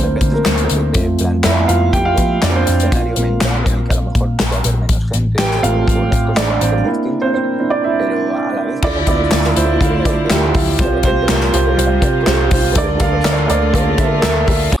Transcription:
Already playing: picked electric bass D2, upright piano F3 A3 A#3 C4 D4 E4 A4 A#4 C5
0.21 picked electric bass D3, kick, closed hi-hat
0.34 upright piano A#3 A#4
0.45 picked electric bass D2, upright piano C4 C5, snare, clap, closed hi-hat
0.58 closed hi-hat
0.70 picked electric bass D2, closed hi-hat
0.94 picked electric bass F2, upright piano A3 C4 F4, kick, closed hi-hat
1.19 picked electric bass F2, closed hi-hat
1.44 picked electric bass F2, upright piano E4 E5, snare, clap, closed hi-hat
1.68 picked electric bass F2, upright piano F4 F5, closed hi-hat
1.93 picked electric bass F2, upright piano G4 G5, kick, closed hi-hat
2.05 upright piano F4 F5
2.17 picked electric bass F3, kick, closed hi-hat
2.42 picked electric bass F2, upright piano D4 D5, snare, clap, closed hi-hat
2.55 upright piano C4 C5
2.67 picked electric bass F2, closed hi-hat
2.80 closed hi-hat
2.92 picked electric bass A#1, upright piano F4 F5, kick, closed hi-hat
3.16 picked electric bass A#1, upright piano A#3 C4 F4, closed hi-hat
3.41 picked electric bass A#1, snare, clap, closed hi-hat
3.66 picked electric bass A#1, kick, closed hi-hat
3.90 picked electric bass A#1, kick, closed hi-hat
4.15 picked electric bass A#2, kick, closed hi-hat
4.40 picked electric bass A#1, snare, clap, closed hi-hat
4.52 closed hi-hat
4.64 picked electric bass A#1, closed hi-hat
4.89 picked electric bass A1, kick, closed hi-hat
5.13 picked electric bass A1, closed hi-hat
5.38 picked electric bass A1, upright piano G4 G5, snare, clap, closed hi-hat
5.51 snare
5.62 picked electric bass A1, upright piano A3 C4 F4 F5, closed hi-hat
5.88 picked electric bass A1, kick, closed hi-hat
6.12 picked electric bass A2, kick, closed hi-hat
6.36 picked electric bass A1, upright piano D4 D5, snare, clap, closed hi-hat
6.61 picked electric bass A1, upright piano C4 C5, closed hi-hat
6.85 upright piano A#3 C4 D4 E4 A#4
7.21 upright piano C4 C5
7.34 upright piano C4 C5
7.59 upright piano C4 D4 E4
7.70 upright piano D4 D5
7.84 upright piano E4 E5
8.82 picked electric bass D2, string section D3 F3 A3 E4, upright piano D3 E4 F4 D5, kick, crash
9.06 picked electric bass D2, upright piano E4 F4 D5, kick, closed hi-hat
9.30 picked electric bass D2, upright piano E4 F4 D5, snare, clap, closed hi-hat
9.44 snare
9.56 picked electric bass D2, upright piano E4 F4 C5, closed hi-hat
9.80 picked electric bass D2, upright piano E4 F4 F5, kick, closed hi-hat
10.04 picked electric bass D3, upright piano E4 F4 D5, kick, closed hi-hat
10.29 picked electric bass D2, upright piano E4 F4 G4, snare, clap, closed hi-hat
10.54 picked electric bass D2, upright piano E4 F4 F5, kick, open hi-hat
10.78 picked electric bass C2, string section C3 G3 F4, upright piano C3 F4 G4 C5, kick, closed hi-hat
11.03 picked electric bass C2, upright piano F4 G4 C5, kick, closed hi-hat
11.27 picked electric bass C2, upright piano F4 G4 A#4, snare, clap, closed hi-hat
11.41 snare
11.52 picked electric bass C2, upright piano F4 G4 C5, closed hi-hat
11.77 picked electric bass C2, upright piano F4 G4 C5, closed hi-hat
12.01 picked electric bass C3, upright piano F4 G4 C5, kick, closed hi-hat
12.26 picked electric bass C2, upright piano F4 G4 C5, snare, clap, closed hi-hat
12.51 picked electric bass C2, upright piano F4 G4 C5, kick, open hi-hat
12.75 picked electric bass D2, string section D3 A3 A#3, upright piano D3 A4 A#4 D5, kick, closed hi-hat
12.99 picked electric bass D2, upright piano A4 A#4 F5, kick, closed hi-hat
13.24 picked electric bass D2, upright piano A4 A#4 D5, snare, clap, closed hi-hat
13.48 picked electric bass D2, upright piano A4 A#4 D5, closed hi-hat
13.73 picked electric bass D2, upright piano A4 A#4 F5, kick, closed hi-hat
13.98 picked electric bass D3, upright piano A4 A#4 E5, kick, closed hi-hat
14.21 picked electric bass D2, upright piano A4 A#4 E5, snare, clap, closed hi-hat
14.46 picked electric bass D2, upright piano A4 A#4 E5, kick, open hi-hat
14.72 picked electric bass C#2, upright piano C#3 F4 G#4 C#5, string section C#3 F3 G#3, kick, closed hi-hat

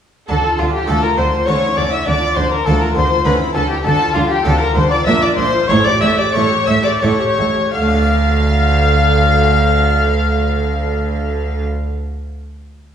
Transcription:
0.28 double bass section D2, harpsichord D3, cello section D3, viola section D4, violin section A4 A5, violin A4
0.44 viola section F4
0.58 double bass section D2, harpsichord D3, cello section D3, viola section D4, violin section F4 F5, violin F4
0.73 viola section F4, violin G4, violin section G4 G5
0.87 double bass section D2, harpsichord D3 A3 F4 A4, cello section D3, viola section D4, violin section A4 A5, violin A4
1.03 viola section F4, violin A#4, violin section A#4 A#5
1.17 double bass section D2, harpsichord D3, cello section D3, viola section D4, violin C5, violin section C5 C6
1.33 viola section F4
1.47 double bass section D2, harpsichord D3 A3 E4 A4, cello section D3, viola section C#4, violin section C#5 C#6, violin C#5
1.62 viola section E4
1.76 double bass section D2, harpsichord D3, cello section D3, viola section C#4, violin section D5 D6, violin D5
1.91 viola section E4, violin section E5 E6, violin E5
2.06 double bass section D2, harpsichord D3, cello section D3, viola section D4, violin section D5 D6, violin D5
2.21 viola section F4
2.36 double bass section D2, harpsichord D3, cello section D3, viola section D4, violin C5, violin section C5 C6
2.51 viola section F4, violin A#4, violin section A#4 A#5
2.65 double bass section D2, harpsichord D3 A3 D4 F4, cello section D3, viola section D4, violin A4, violin section A4 A5
2.81 viola section F4, violin section A#4 A#5, violin A#4
2.95 double bass section D2, harpsichord D3, cello section D3, viola section D4, violin C5, violin section C5 C6
3.10 viola section F4
3.25 double bass section D2, harpsichord D3 C#4 E4, cello section D3, viola section C#4, violin section B4 B5, violin B4
3.40 viola section E4
3.54 double bass section D2, harpsichord D3, cello section D3, viola section C#4, violin A4, violin section A4 A5
3.69 viola section E4, violin G4, violin section G4 G5
3.84 double bass section D2, harpsichord D3, cello section D3, viola section D4, violin section A4 A5, violin A4
3.99 viola section F4
4.14 double bass section D2, harpsichord D3, cello section D3, viola section D4, violin F4, violin section F4 F5
4.29 viola section F4, violin G4, violin section G4 G5
4.45 double bass section D2, harpsichord D3 D4 F4, cello section D3, viola section D4, violin A4, violin section A4 A5
4.60 viola section F4, violin section A#4 A#5, violin A#4
4.75 double bass section D2, harpsichord D3, cello section D3, viola section D4, violin section C5 C6, violin C5
4.90 viola section F4, violin section D5 D6, violin D5
5.06 double bass section A#1, harpsichord A#2 D4 F4, cello section A#2, viola section D4, violin section E5 E6, violin E5
5.21 viola section F4, violin section D5 D6, violin D5
5.36 double bass section A#1, harpsichord A#2, cello section A#2, viola section D4, violin section C5 C6, violin C5
5.53 viola section F4
5.68 double bass section A1, harpsichord A2, cello section A2, viola section A4, violin section C#5 C#6, violin C#5
5.84 viola section G4, violin D5, violin section D5 D6
6.01 double bass section A1, harpsichord A2, cello section A2, viola section A4, violin E5, violin section E5 E6
6.16 viola section G4, violin section D5 D6, violin D5
6.32 double bass section A1, harpsichord A2 E4 A4, cello section A2, viola section A4, violin section C#5 C#6, violin C#5
6.50 viola section G4
6.66 double bass section A1, cello section A2, harpsichord A2, viola section A4, violin section E5 E6, violin E5
6.83 viola section G4, violin section D5 D6, violin D5
6.99 double bass section A1, harpsichord A2 E4, cello section A2, viola section A4, violin section C#5 C#6, violin C#5
7.04 harpsichord A4
7.19 viola section G4
7.37 double bass section A1, harpsichord A2, cello section A2, viola section A4
7.55 viola section G4
7.72 double bass section D2, cello section D3, harpsichord D3, viola section A4, violin F5, violin section F5 F6
7.81 harpsichord A3
7.88 harpsichord D4
7.95 harpsichord A4
8.02 harpsichord D5

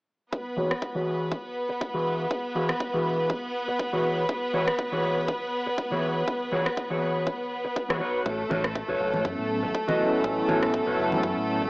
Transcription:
0.33 string section B3 B4, kick
0.56 clean electric guitar E3 F#4 G#4 C#5
0.71 cross-stick
0.81 muted clean electric guitar stroke, kick
0.95 clean electric guitar E3 F#4 G#4 C#5
1.32 kick
1.69 muted clean electric guitar stroke
1.80 muted clean electric guitar stroke, kick
1.94 clean electric guitar E3 F#4 G#4 B4
2.31 kick
2.55 clean electric guitar E3 F#4 G#4 B4
2.69 cross-stick
2.80 muted clean electric guitar stroke, kick
2.93 clean electric guitar E3 F#4 G#4 B4
3.30 kick
3.68 muted clean electric guitar stroke
3.79 muted clean electric guitar stroke, kick
3.93 clean electric guitar E3 F#4 G#4 C#5
4.29 kick
4.53 clean electric guitar E3 F#4 G#4 C#5
4.68 cross-stick
4.78 muted clean electric guitar stroke, kick
4.92 clean electric guitar E3 F#4 G#4 C#5
5.28 kick
5.66 muted clean electric guitar stroke
5.78 muted clean electric guitar stroke, kick
5.91 clean electric guitar E3 F#4 G#4 C#5
6.28 kick
6.52 clean electric guitar E3 F#4 G#4 C#5
6.66 cross-stick
6.77 muted clean electric guitar stroke, kick
6.90 clean electric guitar E3 F#4 G#4 C#5
7.27 kick
7.65 muted clean electric guitar stroke
7.76 muted clean electric guitar stroke, kick
7.89 clean electric guitar E3 F#4 G#4 C#5, cross-stick
8.00 clean electric guitar F#4 B4 C#5
8.26 fingered electric bass A1, string section A3 A4, kick
8.50 fingered electric bass A1, clean electric guitar F#4 B4 C#5, high conga
8.64 cross-stick
8.75 muted clean electric guitar stroke, kick
8.88 fingered electric bass F#1, clean electric guitar F#4 B4 C#5
9.00 fingered electric bass F#1
9.14 fingered electric bass A2, high conga
9.25 fingered electric bass F#2, analog synth pad F#3 B3 C#4 E4 A4, kick
9.39 fingered electric bass A2
9.49 analog synth pad F#3 B3 C#4 E4 A4
9.63 fingered electric bass A1, muted clean electric guitar stroke
9.74 muted clean electric guitar stroke, kick
9.87 analog synth pad F#3 B3 C#4 E4 A4, clean electric guitar F#4 B4 D#5, high conga
10.24 fingered electric bass A1, kick
10.48 fingered electric bass A1, clean electric guitar F#4 B4 C#5, high conga
10.63 cross-stick
10.73 muted clean electric guitar stroke, kick
10.87 fingered electric bass F#1, clean electric guitar F#4 B4 C#5
10.98 fingered electric bass F#1
11.12 fingered electric bass A2, high conga
11.23 fingered electric bass F#2, analog synth pad F#3 B3 C#4 E4 A4, kick
11.37 fingered electric bass A2
11.47 analog synth pad F#3 B3 C#4 E4 A4
11.61 fingered electric bass A1, muted clean electric guitar stroke

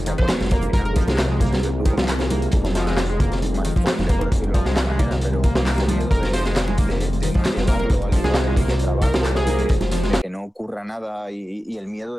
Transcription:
Already playing: detuned saw bass F1, ambient pad D#3 G#3 C4 F4 G#4, sub drop
0.06 analog synth lead D#3, closed hi-hat
0.18 analog synth lead F3, digital synth lead C5, kick, closed hi-hat
0.28 snare, clap, closed hi-hat, muted conga
0.40 detuned saw bass F1, snare, closed hi-hat, high conga
0.51 analog synth lead A#3, kick, closed hi-hat
0.63 closed hi-hat, muted conga
0.73 detuned saw bass F1, digital synth lead A#4, kick, closed hi-hat
0.85 digital synth lead A#4, closed hi-hat
0.96 analog synth lead F3, kick, closed hi-hat
1.08 detuned saw bass C2, analog synth lead G#3, snare, closed hi-hat, muted conga
1.18 snare, clap, closed hi-hat
1.31 analog synth lead G#3
1.40 analog synth lead A#3, kick, closed hi-hat, muted conga, low conga
1.53 snare, closed hi-hat
1.63 closed hi-hat
1.85 analog synth lead D#3, kick, closed hi-hat, muted conga
1.97 analog synth lead F3, snare, closed hi-hat, high conga
2.08 clap, closed hi-hat
2.19 snare, closed hi-hat, muted conga
2.30 analog synth lead A#3, closed hi-hat, high conga
2.42 closed hi-hat
2.51 detuned saw bass F1, kick, closed hi-hat
2.65 snare, closed hi-hat, muted conga
2.75 analog synth lead F3, snare, closed hi-hat
2.87 analog synth lead G#3, snare, closed hi-hat
2.97 snare, clap, closed hi-hat, muted conga
3.09 analog synth lead G#3
3.20 analog synth lead A#3, kick, closed hi-hat, low conga
3.32 snare, closed hi-hat
3.42 closed hi-hat, muted conga
3.54 closed hi-hat
3.65 analog synth lead D#3, closed hi-hat
3.76 analog synth lead F3, kick, closed hi-hat, muted conga
3.87 snare, clap, closed hi-hat
3.99 detuned saw bass F1, snare, closed hi-hat, high conga
4.09 analog synth lead A#3, kick, closed hi-hat
4.21 closed hi-hat, muted conga
4.32 detuned saw bass F1, kick, closed hi-hat
4.44 closed hi-hat
4.54 analog synth lead F3, kick, closed hi-hat, muted conga
4.66 detuned saw bass C2, analog synth lead G#3, snare, closed hi-hat
4.76 snare, clap, closed hi-hat
4.88 analog synth lead G#3
4.99 analog synth lead A#3, kick, closed hi-hat, muted conga, low conga
5.11 snare, closed hi-hat
5.21 closed hi-hat
5.33 muted conga
5.44 analog synth lead A#3, kick, closed hi-hat
5.55 analog synth lead A#3, snare, closed hi-hat, high conga
5.66 analog synth lead A#3, clap, closed hi-hat
5.78 snare, closed hi-hat, muted conga
5.88 detuned saw bass C2, analog synth lead F3, closed hi-hat, high conga
6.00 closed hi-hat
6.11 detuned saw bass F1, digital synth lead A#4, ambient pad C5, kick, closed hi-hat
6.23 snare, closed hi-hat, muted conga
6.33 analog synth lead F3, digital synth lead C5, snare, closed hi-hat, open hi-hat
6.45 analog synth lead G#3, snare, closed hi-hat
6.56 snare, clap, closed hi-hat
6.67 analog synth lead G#3, muted conga
6.77 analog synth lead A#3, kick, closed hi-hat, open hi-hat, low conga
6.90 snare, closed hi-hat
7.00 closed hi-hat, muted conga
7.13 closed hi-hat
7.23 analog synth lead D#3, closed hi-hat, open hi-hat
7.34 analog synth lead F3, kick, closed hi-hat
7.44 snare, clap, closed hi-hat, muted conga
7.57 detuned saw bass F1, snare, closed hi-hat, high conga
7.67 analog synth lead A#3, digital synth lead A#4, kick, closed hi-hat, open hi-hat
7.79 digital synth lead A#4, closed hi-hat, muted conga
7.90 detuned saw bass F1, kick, closed hi-hat
8.02 closed hi-hat
8.12 analog synth lead F3, kick, closed hi-hat, open hi-hat
8.24 detuned saw bass C2, analog synth lead G#3, digital synth lead G#4, snare, closed hi-hat, muted conga
8.34 snare, clap, closed hi-hat
8.47 analog synth lead G#3
8.56 analog synth lead A#3, kick, closed hi-hat, open hi-hat, muted conga, low conga
8.68 snare, closed hi-hat
8.79 closed hi-hat
9.02 analog synth lead D#3, digital synth lead A#4, kick, closed hi-hat, open hi-hat, muted conga
9.14 analog synth lead F3, snare, closed hi-hat, high conga
9.24 clap, closed hi-hat
9.36 digital synth lead G#4, snare, closed hi-hat, muted conga
9.47 analog synth lead A#3, closed hi-hat, open hi-hat, high conga
9.59 closed hi-hat
9.69 detuned saw bass F1, kick, closed hi-hat
9.81 snare, closed hi-hat, muted conga
9.91 analog synth lead F3, snare, closed hi-hat, open hi-hat
10.03 analog synth lead G#3, snare, closed hi-hat
10.13 snare, clap, closed hi-hat, muted conga

